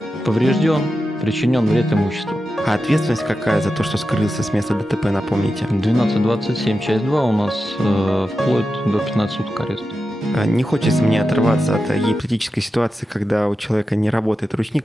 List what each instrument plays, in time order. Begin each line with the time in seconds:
Already playing: grand piano A#3 C#4 C#5, upright piano A#4
0.01 steel-string acoustic guitar C#4 F#4 A#4
0.12 steel-string acoustic guitar G#3 C#4 F#4 A#4, grand piano A#3 C#4 F#4 G#4 C5
0.21 grand piano C#5
0.31 steel-string acoustic guitar C#4 F#4 A#4
0.43 steel-string acoustic guitar F#3 G#3 C#4 F#4 A#4
0.62 steel-string acoustic guitar C#4 F#4 A#4
0.72 steel-string acoustic guitar D#3 F#3 D#4 F4 A#4, grand piano A#3 D#4 F4 F#4
0.76 grand piano D#5
1.53 steel-string acoustic guitar D#4 F4 A#4
1.66 steel-string acoustic guitar D#3 F#3 D#4 F4 A#4
1.96 steel-string acoustic guitar F#3 D#4 F4 A#4, upright piano G#4
2.27 upright piano A#4
2.46 steel-string acoustic guitar D#4 F4 A#4
2.58 steel-string acoustic guitar F#3 D#4 F4 A#4, upright piano C#5
2.76 steel-string acoustic guitar D#4 F4 A#4
2.88 steel-string acoustic guitar D#3 F#3 D#4 F4 A#4
3.06 steel-string acoustic guitar D#4 F4 A#4
3.16 grand piano A#3 D#4 F4 F#4, upright piano D#5
3.20 grand piano D#5
3.37 steel-string acoustic guitar D#4 F4 A#4
3.49 steel-string acoustic guitar D#3 F#3 D#4 F4 A#4, upright piano C#5
3.98 steel-string acoustic guitar D#4 F4 A#4
4.10 steel-string acoustic guitar D#3 F#3 D#4 F4 A#4, upright piano C#5
4.41 steel-string acoustic guitar F#3 D#4 F4 A#4
4.60 steel-string acoustic guitar D#4 F4 A#4
4.71 upright piano A#4
4.90 steel-string acoustic guitar D#4 F4 A#4
5.02 steel-string acoustic guitar F#3 D#4 F4 A#4
5.20 steel-string acoustic guitar D#4 F4 A#4
5.32 steel-string acoustic guitar D#3 F#3 D#4 F4 A#4, grand piano A#3 D#4 F4 F#4 D#5
5.51 steel-string acoustic guitar D#4 F4 A#4
5.82 steel-string acoustic guitar D#4 F4 A#4
5.92 steel-string acoustic guitar C#3 G#3 C#4 F4 A#4, grand piano A#3 C#4 F4 G#4
5.96 grand piano C#5
6.43 steel-string acoustic guitar C#4 F4 A#4
6.56 steel-string acoustic guitar C#3 G#3 C#4 F4 A#4
6.86 steel-string acoustic guitar G#3 C#4 F4 A#4, upright piano G#4
7.04 steel-string acoustic guitar C#4 F4 A#4
7.17 upright piano A#4
7.34 steel-string acoustic guitar C#4 F4 A#4
7.46 steel-string acoustic guitar G#3 C#4 F4 A#4, upright piano C#5
7.65 steel-string acoustic guitar C#4 F4 A#4
7.78 steel-string acoustic guitar C#3 G#3 C#4 F4 A#4
7.96 steel-string acoustic guitar C#4 F4 A#4
8.08 upright piano D#5
8.26 steel-string acoustic guitar C#4 F4 A#4
8.37 steel-string acoustic guitar C#3 G#3 C#4 F4, grand piano A#3 C#4 F4 G#4, upright piano C#5
8.41 steel-string acoustic guitar A#4, grand piano D#5
8.87 steel-string acoustic guitar C#4 F4 A#4
8.99 steel-string acoustic guitar C#3 G#3 C#4 F4 A#4, upright piano C#5
9.30 steel-string acoustic guitar G#3 C#4 F4 A#4
9.48 steel-string acoustic guitar C#4 F4 A#4
9.60 upright piano A#4
9.79 steel-string acoustic guitar C#4 F4 A#4
9.91 steel-string acoustic guitar G#3 C#4 F4 A#4
10.09 steel-string acoustic guitar C#4 F4 A#4
10.21 steel-string acoustic guitar C#3 G#3 C#4 F4 A#4
10.39 steel-string acoustic guitar C#4 F4 A#4
10.69 steel-string acoustic guitar C#4 F4 A#4
10.80 steel-string acoustic guitar G#2 D#3 F#3 B3 D#4 G#4, grand piano B3 D#4 F#4 G#4
10.84 grand piano D#5
11.30 steel-string acoustic guitar F#3 B3 D#4 G#4
11.43 steel-string acoustic guitar G#2 D#3 F#3 B3 D#4 G#4
11.73 steel-string acoustic guitar F#3 B3 D#4 G#4, upright piano G#4
11.91 steel-string acoustic guitar F#3 B3 D#4 G#4
12.03 upright piano A#4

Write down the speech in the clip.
поврежден, причинен вред имуществу. А ответственность какая за то, что скрылся с места ДТП, напомните? 12.27, часть 2 у нас э, вплоть до 15 суток ареста. Э, не хочется мне отрываться от гипотетической ситуации, когда у человека не работает ручник.